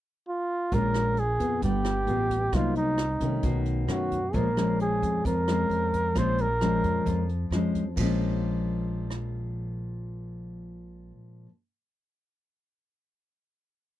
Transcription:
0.28 F4
0.72 A#1 A#2 G#3 C#4 F4 A#4, kick, closed hi-hat
0.94 cross-stick, closed hi-hat
1.17 G#4, closed hi-hat
1.40 F2 B3 F4, kick, closed hi-hat
1.62 G1 G3 G4, kick, closed hi-hat
1.85 cross-stick, closed hi-hat
2.07 A1 B3 F4 G#4, closed hi-hat
2.30 kick, closed hi-hat
2.53 C2 C3 F#3 A#3 D#4 F4, kick, cross-stick, closed hi-hat
2.75 D#4, closed hi-hat
2.98 cross-stick, closed hi-hat
3.20 C2 D#3 A3 C#4, kick, closed hi-hat
3.43 B1 B2, kick, closed hi-hat
3.65 closed hi-hat
3.88 F#2 D#3 A3 C#4 F#4, cross-stick, closed hi-hat
4.11 kick, closed hi-hat
4.33 A#1 A#2 F3 G#3 C#4 A#4, kick, closed hi-hat
4.56 F3 G#3 C#4, cross-stick, closed hi-hat
4.80 G#4, closed hi-hat
5.02 F2, kick, closed hi-hat
5.25 F2 A#4, kick, closed hi-hat
5.48 F3 G#3 C#4, cross-stick, closed hi-hat
5.70 F2, closed hi-hat
5.93 kick, closed hi-hat
6.15 A#1 A#2 F3 G#3 C#4 C5, kick, cross-stick, closed hi-hat
6.38 A#4, closed hi-hat
6.61 F3 G#3 C#4, cross-stick, closed hi-hat
6.84 F2, kick, closed hi-hat
7.06 F2, kick, closed hi-hat
7.29 closed hi-hat
7.51 F2 F3 G#3 C#4, cross-stick, closed hi-hat
7.75 kick, closed hi-hat
7.96 A#1 A#2 F3, kick, crash
8.00 G#3 C#4
9.10 cross-stick

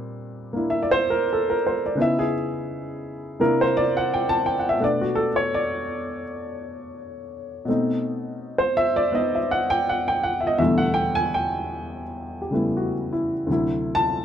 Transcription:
Already playing: A#2 G3 C4 D4
0.53 A#3 D4 E4
0.70 E5
0.82 D5
0.91 C5
1.10 A#4
1.33 A4
1.50 A#4
1.67 C5
1.86 D5
1.95 C#3 B3 D#4
2.00 E4 E5
2.19 G#4
3.40 C3 A#3 D4 E4 A#4
3.61 C5
3.77 D5
3.97 F#5
4.14 G5
4.29 A5
4.46 G5
4.59 F#5
4.69 E5
4.78 B2 A3 B3
4.82 D4 D5
5.01 F#4
5.15 A4
5.36 C#5
5.54 D5
7.65 B2 A3 C4
7.70 D#4
8.58 C5
8.77 E5
8.96 D5
9.12 B3 D#4 D#5
9.35 E5
9.51 F#5
9.70 G5
9.89 F#5
10.08 G5
10.23 F#5
10.40 E5
10.47 D#5
10.58 E2 B2 E3 G3 A3 E5
10.63 D3
10.78 F#5
10.94 G5
11.15 G#5
11.34 G5
12.42 G4
12.51 C#3 G3 A3 B3 E4
12.77 F#4
13.13 E4
13.47 D2 C3 F#3
13.52 E4
13.95 A5

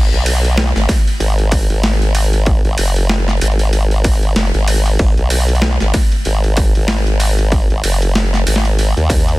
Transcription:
0.12 B1, open hi-hat
0.26 open hi-hat
0.45 open hi-hat
0.58 snare, open hi-hat
0.75 G#1, snare, open hi-hat
0.89 kick, snare, open hi-hat
1.07 open hi-hat
1.20 G#1, open hi-hat
1.38 open hi-hat
1.52 kick, open hi-hat
1.70 G#1, open hi-hat
1.83 snare, open hi-hat
2.02 open hi-hat
2.15 open hi-hat
2.33 open hi-hat
2.46 kick, open hi-hat
2.65 G#1, open hi-hat
2.78 F#1, open hi-hat
2.96 open hi-hat
3.09 snare, open hi-hat
3.28 snare, open hi-hat
3.31 open hi-hat
3.37 open hi-hat
3.41 G#1, open hi-hat
3.47 open hi-hat
3.52 open hi-hat
3.59 open hi-hat
3.73 open hi-hat
3.91 open hi-hat
4.04 kick, open hi-hat
4.23 open hi-hat
4.36 F#1, snare, open hi-hat
4.54 G#1, open hi-hat
4.68 open hi-hat
4.86 open hi-hat
4.99 G#1, kick, open hi-hat
5.17 B1, open hi-hat
5.30 open hi-hat
5.49 open hi-hat
5.55 open hi-hat
5.62 snare, open hi-hat
5.71 open hi-hat
5.80 G#1, snare, open hi-hat
5.94 kick, snare, open hi-hat
6.12 open hi-hat
6.25 G#1, open hi-hat
6.44 open hi-hat
6.57 kick, open hi-hat
6.75 G#1, open hi-hat
6.88 snare, open hi-hat
7.07 open hi-hat
7.20 open hi-hat
7.39 open hi-hat
7.52 kick, open hi-hat
7.70 G#1, open hi-hat
7.83 F#1, open hi-hat
8.02 open hi-hat
8.15 snare, open hi-hat
8.34 snare, open hi-hat
8.46 G#1, open hi-hat
8.56 snare
8.65 open hi-hat
8.79 open hi-hat
8.97 D#2, open hi-hat
9.10 kick, open hi-hat
9.29 open hi-hat

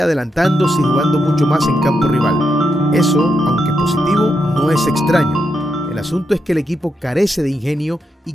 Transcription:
0.44 D3 F3 D4 E4 E6
0.64 F3 C6
0.84 D4 D6
1.04 F3 E6
1.23 D3
1.43 F3 D6
1.62 A3 C6
1.81 F3 A#5
2.02 D3 E6
2.21 F3 C6
2.40 D4 D6
2.60 F3 E6
2.80 D3
2.99 F3 D6
3.19 A3 C6
3.39 F3 D6
3.58 D3 E6
3.78 F3 C6
3.97 D4 D6
4.17 F3 E6
4.37 D3
4.56 F3 D6
4.75 A3 C6
4.95 F3 A#5
5.14 D3 E6
5.35 F3 C6
5.54 D4 D6
5.73 F3 E6
5.94 D3
6.13 F3 D6
6.32 A3 C6
6.52 F3 D6

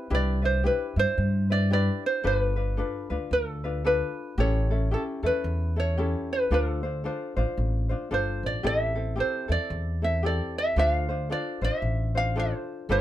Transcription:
Already playing: C4 E4 B4
0.10 C2 D4 E4 G4 B4
0.15 D5
0.42 D4 E4 B4 C5
0.64 D4 E4 G4 B4
0.96 G2 D4 E4 C5
1.18 G2
1.50 D4 E4 B4 D5
1.70 D4 E4 G4 B4 D5
2.06 C5
2.24 G1 D4 F4 A4 B4 C5
2.38 B4
2.56 D4 F4 B4
2.77 D4 F4 A4 B4
3.10 D2 D4 F4 B4
3.31 D2 A4
3.64 D4 F4 B4
3.85 D4 F4 A4 B4
4.38 A1 C#4 E4 G4 A4 C#5
4.71 C#4 E4 A4
4.91 C#4 E4 G4 A4
5.23 E2 C#4 E4 A4 B4
5.44 E2
5.76 C#4 E4 A4 C#5
5.97 C#4 E4 G4 A4
6.33 B4
6.51 D2 D4 F4 A4 C5
6.83 D4 F4 C5
7.04 D4 F4 A4 C5
7.36 A1 D4 F4 C5
7.57 A1
7.89 D4 F4 C5
8.11 G1 D4 F4 A4 C5
8.43 A1 D5
8.63 A1 C4 E4 G4 A4 E5
8.95 C4 E4 A4
9.16 C4 E4 G4 A4
9.20 C5
9.48 E2 C4 E4 A4 D5
9.70 E2
10.02 C4 E4 A4 E5
10.23 C4 E4 G4 A4 D5
10.58 E5
10.76 D2 D4 F4 A4 C5 E5
10.90 F5
11.09 D4 F4 C5
11.30 D4 F4 A4 C5 D5
11.61 A1 D4 F4 C5 E5
11.82 A1
12.15 D4 F4 C5 F5
12.36 D4 F4 A4 C5
12.89 G1 D4 F4 A4 B4 D5

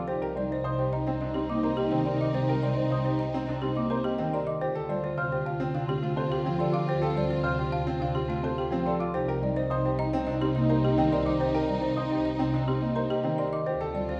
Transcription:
Already playing: F4 F5 D6
0.08 C2 C4 D#4 G4 C5
0.22 A#4 G5
0.36 G3 D#4 C5 D5
0.50 D#4 C5
0.64 C3 D#4 C5 D#5 D#6
0.79 G4 C5
0.93 D#4 D#5 A#5
1.07 C4 G5
1.21 C3 D4 D#5
1.25 D#4
1.34 C4 G4 C6
1.49 A#3 D#4 D#5 D6
1.54 D#4
1.63 C4 A#4 C5 A#5
1.77 G4 D#5
1.84 D#4
1.91 D#3 C4 G5
2.06 A#4 D5 C6
2.13 D#4
2.21 D#4 D#5 D6
2.34 G4 C5
2.42 D#4
2.49 A#4 G5
2.63 G3 C5 D5
2.71 D#4
2.77 D#4 C5
2.90 C3 C5 D#5 D#6
3.01 D#4 C5
3.05 G4
3.19 D#5 A#5
3.30 D#4 G5
3.34 C4
3.47 C3 D4 D#5
3.59 C4 D#4 G4 C6
3.75 A#3 D#4 D#5 D6
3.89 C4 D#4 A#4 C5 A#5
4.04 G4 D#5
4.18 D#3 C4 D#4 G5
4.33 A#4 D5 C6
4.47 D#4 D#5 D6
4.61 D2 C4 F4 G4 C5
4.75 A4 G5
4.89 G3 F4 C5 D5
5.03 F4 C5
5.18 C3 F4 C5 F5 F6
5.32 G4 C5
5.46 F4 F5 A5
5.60 C4 G5
5.74 C3 D4 F5
5.79 F4
5.88 C4 G4 C6
6.02 A3 F4 F5
6.08 F4
6.16 C4 A4 C5 A5
6.30 G4 F5
6.37 F4
6.44 F3 C4 G5
6.59 A4 D5 C6
6.67 F4
6.73 F4 F5 D6
6.88 G4 C5
6.96 F4
7.02 A4 G5
7.16 G3 C5 D5
7.25 F4
7.30 F4 C5
7.44 C3 C5 F5 F6
7.55 F4 G4 C5
7.72 F5 A5
7.83 C4 F4 G5
8.00 C3 D4 F5
8.13 C4 F4 G4 C6
8.29 A3 F4 F5
8.42 C4 F4 A4 C5 A5
8.57 G4 F5
8.71 F3 C4 F4 G5
8.86 A4 D5 C6
9.00 F4 F5 D6
9.14 C2 C4 D#4 G4 C5
9.28 A#4 G5
9.42 G3 D#4 D5
9.56 D#4 C5
9.70 C3 D#4 C5 D#5 D#6
9.85 G4 C5
9.99 D#4 D#5 A#5
10.13 C4 G5
10.27 C3 D4 D#5
10.31 D#4
10.41 C4 G4 C6
10.55 A#3 D#4 D#5
10.59 D#4
10.70 A#4 C5 A#5
10.84 G4 D#5
10.89 D#4
10.98 D#3 C4 G5
11.12 A#4 D5 C6
11.19 D#4
11.26 D#4 D#5 D6
11.40 G4 C5
11.48 D#4
11.54 A#4 G5
11.68 G3 D5
11.77 D#4
11.82 D#4 C5
11.97 C3 C5 D#6
12.06 D#4
12.11 G4 C5
12.25 D#5 A#5
12.36 C4 D#4 G5
12.53 C3 D4 D#5
12.64 C4 D#4 G4 C6
12.82 A#3 D#4 D#5
12.94 D#4 A#4 C5 A#5
13.10 G4 D#5
13.23 D#3 C4 D#4 G5
13.38 A#4 D5 C6
13.52 D#4 D#5 D6
13.66 D2 C4 F4 G4 C5
13.81 A4 G5
13.94 G3 F4 D5
14.09 F4 C5

